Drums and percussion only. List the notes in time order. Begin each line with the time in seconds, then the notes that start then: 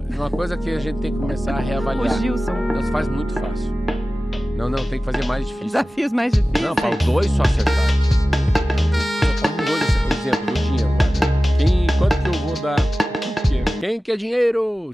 0.33 cross-stick, open hi-hat
0.78 open hi-hat
1.22 open hi-hat
1.59 cross-stick
1.67 open hi-hat
2.11 cross-stick, open hi-hat
2.48 cross-stick
2.55 open hi-hat
2.70 cross-stick
3.00 open hi-hat
3.36 cross-stick
3.44 open hi-hat
3.88 cross-stick, open hi-hat
4.33 open hi-hat
4.77 open hi-hat
5.14 cross-stick
5.22 open hi-hat
6.33 kick, shaker
6.55 cross-stick, open hi-hat
6.78 cross-stick, shaker
6.92 cross-stick
7.00 open hi-hat
7.22 shaker
7.44 kick, cross-stick, open hi-hat
7.59 shaker
7.67 cross-stick, shaker
7.89 open hi-hat
8.04 shaker
8.11 kick, shaker
8.33 cross-stick, open hi-hat
8.48 kick
8.55 cross-stick, shaker
8.70 cross-stick
8.78 open hi-hat
9.00 shaker
9.22 kick, cross-stick, open hi-hat
9.37 shaker
9.44 cross-stick, shaker
9.59 cross-stick
9.67 open hi-hat
9.81 cross-stick, shaker
9.89 kick, shaker
10.11 cross-stick, open hi-hat
10.33 cross-stick, shaker
10.48 cross-stick
10.55 open hi-hat
10.78 shaker
11.00 kick, cross-stick, open hi-hat
11.14 shaker
11.22 cross-stick, shaker
11.44 open hi-hat
11.59 shaker
11.66 kick, shaker
11.89 cross-stick, open hi-hat
12.04 kick
12.11 cross-stick, shaker
12.25 cross-stick
12.33 open hi-hat
12.48 shaker
12.55 shaker
12.77 kick, cross-stick, open hi-hat
12.92 shaker
13.00 cross-stick, shaker
13.15 cross-stick
13.22 open hi-hat
13.37 cross-stick, shaker
13.44 kick, shaker
13.67 cross-stick, open hi-hat